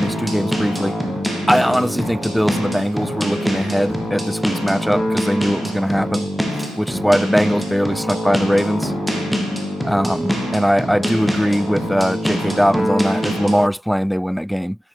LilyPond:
<<
  \new Staff \with { instrumentName = "Picked electric bass" } { \clef bass \time 4/4 \key e \phrygian \tempo 4 = 123 a,,4 a,,8 a,,8 g,,4 g,,4 | e,,4 b,,8 r8 e,,4 gis,,8 a,,8~ | a,,4 a,,8 a,,8 a,4 a,,4 | g,,4 d,8 r8 g,,4 g,,4 |
a,,4 a,,8 a,,8 g,,4 g,,4 | e,,4 b,,8 r8 e,,4 e,,8 a,,8~ | a,,4 a,,8 a,,8 a,4 a,,4 | }
  \new DrumStaff \with { instrumentName = "Drums" } \drummode { \time 4/4 bd8 hh8 <bd sn>8 hh8 bd8 <hh sn>8 <bd sn>8 hh8 | bd8 hh8 <bd sn>8 hh8 bd8 <hh sn>8 <bd sn>8 hh8 | bd8 hh8 <bd sn>8 hh8 bd8 <hh sn>8 <bd sn>8 hh8 | bd8 hh8 <bd sn>8 hh8 bd8 <hh sn>8 <bd sn>8 hh8 |
bd8 hh8 <bd sn>8 hh8 bd8 <hh sn>8 <bd sn>8 hh8 | bd8 hh8 <bd sn>8 hh8 bd8 <hh sn>8 <bd sn>8 hh8 | bd8 hh8 <bd sn>8 hh8 bd8 <hh sn>8 <bd sn>8 hh8 | }
>>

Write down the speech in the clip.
these two games briefly. I honestly think the Bills and the Bengals were looking ahead at this week's matchup because they knew it was going to happen, which is why the Bengals barely snuck by the Ravens. Um, and I, I do agree with uh, J.K. Dobbins on that. If Lamar's playing, they win that game.